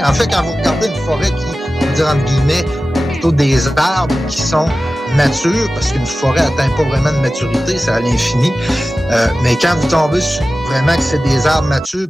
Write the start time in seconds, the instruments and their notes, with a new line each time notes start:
0.08 fingered electric bass E1, clean electric guitar E3 G#3 D4 F#4, tonewheel organ G#3 B3 D4 F#4, kick, closed hi-hat
0.30 overdriven electric guitar G5
0.37 kick, closed hi-hat
0.43 overdriven electric guitar E5
0.53 fingered electric bass G#1
0.59 overdriven electric guitar D5
0.65 clean electric guitar E3 G#3 D4 F#4, snare, closed hi-hat, tambourine
0.72 overdriven electric guitar E5
0.87 overdriven electric guitar D5
0.94 fingered electric bass G#1, overdriven electric guitar B4, closed hi-hat
1.13 overdriven electric guitar G4
1.23 fingered electric bass B1, overdriven electric guitar B4, kick, closed hi-hat
1.52 overdriven electric guitar G#4, closed hi-hat
1.67 fingered electric bass E1
1.81 clean electric guitar E3 G#3 D4 F#4, snare, closed hi-hat, tambourine
2.09 fingered electric bass G#1, clean electric guitar E3 G#3 D4 F#4, closed hi-hat
2.25 clean electric guitar G#3 D4 F#4
2.38 fingered electric bass E1, kick, closed hi-hat
2.66 kick, closed hi-hat
2.82 fingered electric bass E1
2.94 clean electric guitar E3 G#3 D4 F#4, snare, closed hi-hat, tambourine
3.24 fingered electric bass E1, closed hi-hat
3.51 fingered electric bass B1, clean electric guitar B2 D#3 A3 C#4, tonewheel organ A3 C#4 D#4 F#4, kick, closed hi-hat
3.80 tonewheel organ G#5, closed hi-hat
3.96 fingered electric bass B1, tonewheel organ F#5
4.09 clean electric guitar B2 D#3 A3 C#4, tonewheel organ D#5, snare, closed hi-hat, tambourine
4.37 fingered electric bass A1, clean electric guitar B2 D#3 A3 C#4, tonewheel organ C#5, closed hi-hat
4.53 clean electric guitar D#3 A3 C#4
4.65 fingered electric bass E1, tonewheel organ G#3 B3 D4 F#4, kick, crash
4.70 overdriven electric guitar B4
4.96 closed hi-hat
5.12 fingered electric bass G#1, overdriven electric guitar A4
5.25 snare, closed hi-hat, tambourine
5.29 overdriven electric guitar A#4
5.53 fingered electric bass G#1, closed hi-hat
5.81 fingered electric bass B1, overdriven electric guitar G#4, kick, closed hi-hat
6.10 closed hi-hat
6.26 fingered electric bass E1
6.39 overdriven electric guitar B4, kick, snare, closed hi-hat, tambourine
6.67 fingered electric bass G#1, kick, closed hi-hat
6.82 overdriven electric guitar A4
6.95 fingered electric bass A1, tonewheel organ G3 B3 C#4 E4, overdriven electric guitar C#5, kick, closed hi-hat
7.25 overdriven electric guitar C#5, closed hi-hat
7.41 fingered electric bass A1
7.54 snare, closed hi-hat, tambourine
7.71 overdriven electric guitar B4
7.82 fingered electric bass A1, overdriven electric guitar B4, closed hi-hat
8.11 fingered electric bass A1, overdriven electric guitar B4, kick, closed hi-hat
8.40 closed hi-hat
8.55 fingered electric bass A1
8.68 overdriven electric guitar C#5, kick, snare, closed hi-hat, tambourine
8.97 fingered electric bass F#1, kick, closed hi-hat
9.13 snare
9.24 fingered electric bass E1, tonewheel organ G#3 B3 D4 F#4, overdriven electric guitar B4, kick, closed hi-hat
9.54 closed hi-hat
9.70 fingered electric bass G#1
9.83 overdriven electric guitar D5, snare, closed hi-hat, tambourine
10.11 fingered electric bass G#1, closed hi-hat
10.40 fingered electric bass B1, overdriven electric guitar B4, kick, closed hi-hat
10.69 closed hi-hat
10.84 fingered electric bass E1
10.98 kick, snare, closed hi-hat, tambourine
11.26 fingered electric bass G#1, harmonica B3 D4 F#4, kick, closed hi-hat
11.46 harmonica B4
11.55 fingered electric bass E1, harmonica C#5, kick, closed hi-hat
11.74 harmonica E5